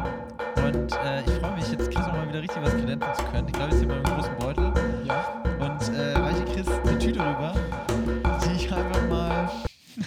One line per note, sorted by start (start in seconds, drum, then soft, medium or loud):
0.05 bombo rim soft
0.05 cowbell soft
0.05 djembe tone soft
0.23 djembe slap soft
0.39 bombo rim medium
0.39 cowbell medium
0.39 djembe slap medium
0.56 bombo low medium
0.56 cowbell medium
0.56 djembe tone medium
0.56 djembe bass medium
0.56 shekere medium
0.74 djembe slap soft
0.74 djembe tone medium
0.92 bombo rim medium
0.92 cowbell soft
1.10 bombo rim soft
1.10 djembe tone medium
1.26 bombo low medium
1.26 cowbell medium
1.26 djembe tone medium
1.26 shekere soft
1.44 bombo rim medium
1.44 djembe slap medium
1.44 shekere soft
1.61 cowbell soft
1.61 djembe tone medium
1.61 djembe bass medium
1.61 shekere medium
1.79 cowbell soft
1.79 djembe slap soft
1.79 djembe tone medium
1.96 bombo rim medium
1.96 bombo low medium
1.96 shekere soft
2.13 bombo rim soft
2.13 cowbell soft
2.13 djembe tone medium
2.33 djembe slap soft
2.49 bombo rim medium
2.49 cowbell soft
2.49 djembe slap medium
2.66 bombo low medium
2.66 cowbell medium
2.66 djembe tone medium
2.66 djembe bass medium
2.66 shekere medium
3.01 bombo rim medium
3.01 cowbell soft
3.19 bombo rim soft
3.19 djembe slap loud
3.19 djembe tone medium
3.36 bombo low medium
3.36 shekere soft
3.54 bombo rim medium
3.54 djembe slap medium
3.54 shekere soft
3.71 cowbell soft
3.71 djembe tone medium
3.71 djembe bass medium
3.71 shekere medium
3.89 cowbell medium
3.89 djembe slap soft
4.05 bombo rim loud
4.05 bombo low loud
4.05 djembe slap loud
4.05 shekere soft
4.23 bombo rim soft
4.23 cowbell medium
4.23 djembe tone soft
4.41 djembe slap medium
4.41 djembe slap soft
4.58 bombo rim medium
4.58 djembe slap medium
4.58 djembe bass medium
4.75 bombo rim soft
4.75 bombo low loud
4.75 cowbell medium
4.75 djembe tone medium
4.75 djembe bass medium
4.75 shekere medium
5.10 bombo rim loud
5.10 cowbell soft
5.10 shekere soft
5.28 bombo rim soft
5.28 djembe tone medium
5.45 bombo rim soft
5.45 bombo low medium
5.45 cowbell medium
5.62 bombo rim medium
5.62 djembe slap medium
5.62 shekere soft
5.80 bombo rim soft
5.80 cowbell medium
5.80 djembe tone medium
5.80 djembe bass medium
5.80 shekere medium
5.98 cowbell medium
5.98 djembe slap soft
5.98 shekere soft
6.16 bombo rim loud
6.16 bombo low loud
6.16 djembe tone loud
6.33 bombo rim soft
6.33 cowbell soft
6.33 djembe tone medium
6.49 djembe slap soft
6.49 djembe tone medium
6.67 bombo rim medium
6.67 cowbell medium
6.67 djembe slap medium
6.67 djembe tone loud
6.84 bombo low loud
6.84 cowbell medium
6.84 djembe tone medium
6.84 djembe bass medium
6.84 shekere medium
7.02 djembe slap soft
7.02 djembe tone medium
7.20 bombo rim loud
7.20 cowbell soft
7.37 bombo rim soft
7.37 djembe tone medium
7.55 bombo low loud
7.55 cowbell medium
7.55 shekere soft
7.72 bombo rim medium
7.72 djembe slap medium
7.72 shekere soft
7.89 cowbell soft
7.89 djembe slap loud
7.89 djembe tone medium
7.89 djembe bass medium
7.89 shekere medium
8.06 cowbell soft
8.06 djembe tone medium
8.24 bombo rim medium
8.24 bombo low loud
8.24 djembe tone medium
8.24 shekere soft
8.42 bombo rim soft
8.42 cowbell medium
8.42 djembe slap loud
8.42 djembe tone medium
8.59 djembe tone medium
8.76 bombo rim medium
8.76 cowbell medium
8.76 djembe slap medium
8.76 djembe tone medium
8.94 bombo low medium
8.94 cowbell medium
8.94 djembe slap loud
8.94 djembe tone medium
8.94 djembe bass medium
8.94 shekere medium
9.11 djembe slap soft
9.11 djembe tone medium
9.27 bombo rim medium
9.27 cowbell soft
9.27 djembe tone medium
9.47 bombo rim soft
9.47 djembe tone medium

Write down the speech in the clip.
Und äh, ich freue mich, jetzt Chris auch mal wieder richtig was kredenzen zu können. Ich greife jetzt hier mal einen großen Beutel Ja. und äh, reiche Chris eine Tüte rüber, die ich einfach mal.